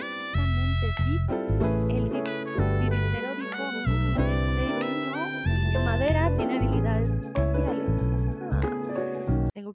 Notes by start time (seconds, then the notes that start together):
Already playing: G3 C4 D4 E4 B4
0.02 D5, shaker
0.20 shaker
0.33 F1 E5, shaker
0.53 shaker
0.85 shaker
0.97 F1, finger snap, shaker
1.17 shaker
1.28 G3 C4 E4 F4 A4, shaker
1.48 G#1, shaker
1.60 A1 C#3 A3 C#4 E4 G#4 B4, shaker
1.80 shaker
2.11 A3 C#4 E4 G#4 C#5, shaker
2.26 B4, finger snap, shaker
2.44 C#5, shaker
2.55 G1 G3 A3 D4 F#4 G4 A4, shaker
2.59 B4
2.75 shaker
2.88 B4, shaker
3.09 shaker
3.41 C#5, shaker
3.52 F#5, finger snap, shaker
3.72 shaker
3.84 B1 E5, shaker
4.02 shaker
4.15 C2 D3 C4 D4 E4 G4 B4 D5, shaker
4.36 shaker
4.66 C4 D4 E4 G4 A#4, shaker
4.76 B4
4.81 E5, finger snap, shaker
4.99 shaker
5.13 G5, shaker
5.30 shaker
5.43 F1 F3 A3 E4 G4 A5, shaker
5.64 shaker
5.75 E4 C5
5.96 shaker
6.08 F1, finger snap, shaker
6.26 D4 B4, shaker
6.38 C4 C#4 E4 F4 G4 A4, shaker
6.58 G#1, shaker
6.71 A1 C#3 A3 B3 C#4 G#4 G#5, shaker
6.90 shaker
7.05 shaker
7.22 shaker
7.35 C#2 E4 C#5, finger snap, shaker
7.54 D4 B4, shaker
7.67 C#4 A4, shaker
7.86 A1, shaker
7.98 B1, shaker
8.19 shaker
8.31 shaker
8.51 C#2, shaker
8.62 B3 G#4, finger snap, shaker
8.83 shaker
8.89 D5
8.94 F#4 C#5, shaker
9.13 shaker
9.26 B1 B2 D#3 A#3 C#4 D#4, shaker
9.46 shaker